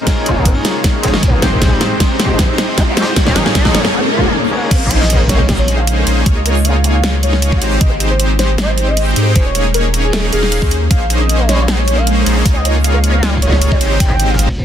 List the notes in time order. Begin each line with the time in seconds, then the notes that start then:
Already playing: D#4, riser
0.05 G#3 A#3 C#4 D#4 F4 G#4 A#4 C#5, kick, snare, closed hi-hat
0.26 closed hi-hat
0.45 kick, closed hi-hat
0.65 snare, closed hi-hat
0.84 kick, snare, closed hi-hat
1.03 closed hi-hat
1.14 snare
1.23 kick, closed hi-hat
1.41 G#2 G#3 C4 D#4 G4 C5, snare, closed hi-hat
1.60 G#3 C4 D#4 G4 C5, kick, snare, closed hi-hat
1.64 C5
1.81 snare, closed hi-hat
2.00 kick, snare, closed hi-hat
2.20 snare, closed hi-hat
2.39 kick, snare, closed hi-hat
2.58 snare, closed hi-hat
2.78 kick, snare, closed hi-hat
2.96 G#3 C4 D#4 G4 C5, snare, closed hi-hat
3.14 A#3 C#4 D#4 G#4 C#5, kick, snare, closed hi-hat
3.27 snare
3.36 snare, closed hi-hat
3.46 snare
3.55 kick, snare, closed hi-hat
3.65 snare
3.75 snare, closed hi-hat
3.85 snare
3.94 swell
4.51 A#3 C#4 D#4 G#4 C#5
4.71 A#1 C#3 G#3 A#3 C#4 D#4 G#4 C5 F5, kick, closed hi-hat, crash
4.91 closed hi-hat
5.01 D#5
5.10 closed hi-hat
5.29 C#5, snare, closed hi-hat
5.49 snare, closed hi-hat
5.59 C#5
5.68 closed hi-hat
5.78 F5
5.87 closed hi-hat
6.07 A#1 A#3 C#4 D#4 G#4 C5, closed hi-hat
6.26 C#2 A#3 D#4 F4 G#4 C#5, kick, closed hi-hat
6.36 D#5
6.46 closed hi-hat
6.65 F5, closed hi-hat
6.84 closed hi-hat
6.94 F5
7.04 snare, closed hi-hat
7.23 C#5, closed hi-hat
7.33 snare
7.42 closed hi-hat
7.52 kick
7.62 G#1 G#3 C4 D#4 G4 C5, closed hi-hat
7.81 G#1 G#3 C4 D#4 G4 C5 D#5, kick, closed hi-hat
8.00 closed hi-hat
8.10 C5
8.20 closed hi-hat
8.39 C5, snare, closed hi-hat
8.58 snare, closed hi-hat
8.69 C5
8.78 closed hi-hat
8.88 D#5
8.97 closed hi-hat
9.16 G#2 G#3 C4 D#4 G4 C5, closed hi-hat
9.36 D#1 D#3 A#3 C#4 D#4 G#4 C#5, kick, closed hi-hat
9.46 C#5
9.55 closed hi-hat
9.74 A#4, closed hi-hat
9.94 closed hi-hat
10.04 G#4
10.13 snare, closed hi-hat
10.33 D#1 A#3 C#4 D#4 G#4 F5, closed hi-hat
10.43 snare
10.52 closed hi-hat
10.62 D#2 A#3 C#4 D#4 G#4 C5, kick
10.71 closed hi-hat
10.91 A#1 G#3 A#3 C#4 D#4 G#4 C5 F5, kick, closed hi-hat
11.10 closed hi-hat
11.20 D#5
11.29 closed hi-hat
11.49 C#5, snare, closed hi-hat
11.68 snare, closed hi-hat
11.78 C#5
11.88 closed hi-hat
11.98 F5
12.07 closed hi-hat
12.26 A#1 A#3 C#4 D#4 G#4 C5, closed hi-hat
12.45 C#2 A#3 D#4 F4 G#4 C#5, kick, closed hi-hat
12.56 D#5
12.65 closed hi-hat
12.84 F5, closed hi-hat
13.04 closed hi-hat
13.14 F5
13.23 snare, closed hi-hat
13.42 C#5, closed hi-hat
13.52 snare
13.62 closed hi-hat
13.72 kick
13.81 G#1 G#3 C4 D#4 G4 C5, closed hi-hat
14.00 G#1 G#3 C4 D#4 G4 C5 G5, kick, closed hi-hat
14.20 closed hi-hat
14.30 F5
14.39 closed hi-hat